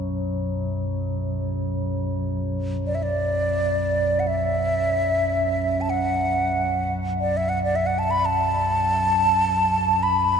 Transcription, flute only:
2.87 2.96 D5 medium
2.95 3.04 E5 soft
3.03 4.21 D5 medium
4.19 4.29 F#5 soft
4.27 5.82 E5 medium
5.81 5.91 A5 soft
5.90 6.93 F#5 medium
7.21 7.38 D5 medium
7.37 7.50 E5 medium
7.49 7.62 F#5 medium
7.64 7.77 D5 medium
7.76 7.88 E5 medium
7.86 8.00 F#5 medium
7.99 8.01 A5 medium
8.03 8.12 A5 medium
8.11 8.27 B5 medium
8.25 10.04 A5 medium
10.03 10.39 B5 medium

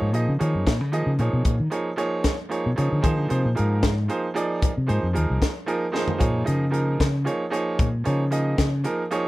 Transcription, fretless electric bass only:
0.02 0.15 G#2 medium
0.15 0.27 A#2 medium
0.28 0.40 C#3 medium
0.41 0.53 D#3 medium
0.55 0.67 F#2 medium
0.67 0.81 A#2 medium
0.81 0.94 C#3 medium
0.94 1.06 D#3 medium
1.06 1.18 C#3 medium
1.19 1.32 A#2 medium
1.33 1.46 B2 medium
1.47 1.59 A#2 medium
1.60 1.68 D#3 medium
2.66 2.78 B2 medium
2.78 2.91 C#3 medium
2.92 3.05 D3 medium
3.05 3.18 D#3 medium
3.18 3.30 D3 medium
3.31 3.44 C3 medium
3.45 3.57 A#2 medium
3.59 4.07 G#2 medium
4.77 4.89 C3 medium
4.90 5.02 G#2 medium
5.03 5.15 F2 medium
5.17 5.29 D#2 medium
5.30 5.37 C2 medium
6.22 6.47 A#2 medium
6.48 6.97 C#3 medium
7.01 7.26 C#3 medium
7.81 8.06 A#2 medium
8.07 8.55 C#3 medium
8.59 8.85 C#3 medium

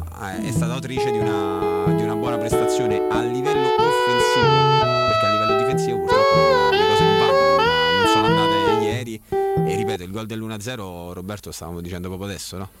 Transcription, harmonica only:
3.46 3.57 G#4 medium
3.55 3.77 A4 medium
3.78 4.49 B4 medium
4.49 4.84 A4 medium
4.83 5.71 E5 loud
6.10 6.56 C#5 loud
6.56 6.71 B4 loud
6.72 7.33 A4 medium
7.31 7.58 C#5 loud
7.59 8.07 B4 loud
8.07 8.21 A4 loud
8.23 8.71 B4 medium
8.71 8.86 A4 medium

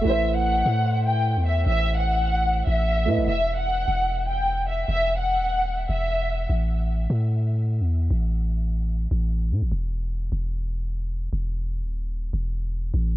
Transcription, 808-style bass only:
0.05 0.63 A1 loud
0.66 1.38 A2 loud
1.36 1.65 E2 loud
1.66 2.63 A1 loud
2.67 3.09 A1 loud
3.07 3.19 A2 loud
3.17 3.27 A1 loud
3.27 3.85 E1 loud
3.88 4.84 E1 loud
4.88 5.40 E1 loud
5.39 5.87 D#1 loud
5.89 6.47 E1 loud
6.50 7.08 A1 loud
7.10 7.82 A2 loud
7.80 8.09 E2 loud
8.11 9.07 A1 loud
9.11 9.53 A1 loud
9.52 9.63 A2 loud
9.62 9.71 A1 loud
9.72 10.30 E1 loud
10.32 11.29 E1 loud
11.33 11.85 E1 loud
11.83 12.31 D#1 medium
12.33 12.91 E1 loud
12.94 13.17 A1 loud

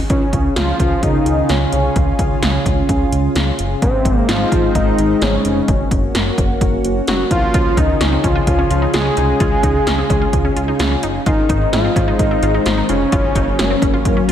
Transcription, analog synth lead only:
0.10 0.53 C#4 medium
0.57 0.78 F4 loud
0.80 1.01 F4 loud
1.03 1.51 D#4 loud
1.50 1.72 C#4 medium
1.73 2.16 C#4 medium
3.82 4.17 C4 loud
4.17 4.30 A#3 loud
4.29 4.75 F4 loud
4.75 5.23 D#4 loud
5.22 5.45 C#4 medium
5.45 5.88 C#4 medium
7.08 7.30 F#4 medium
7.32 7.79 F4 medium
7.78 8.26 D#4 loud
8.24 8.47 F4 medium
8.47 8.91 F4 loud
8.94 9.15 G#4 loud
9.17 10.99 G#4 loud
11.26 11.70 D#4 loud
11.73 12.16 F4 loud
12.19 12.63 D#4 loud
12.66 12.87 D#4 loud
12.89 14.31 C#4 medium

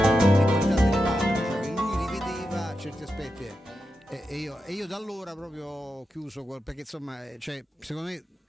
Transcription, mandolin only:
0.00 0.73 E4 medium
0.77 0.91 G4 loud
0.93 1.22 A4 medium
1.21 1.48 F4 loud
1.51 1.59 D4 medium
1.78 2.07 C#4 medium
2.08 2.20 C4 medium
2.21 3.04 B3 loud
3.08 3.23 F4 medium
3.24 3.50 G4 medium
3.50 3.55 E4 medium
3.66 4.06 D4 medium
4.07 4.48 B3 medium
4.51 5.63 C4 medium

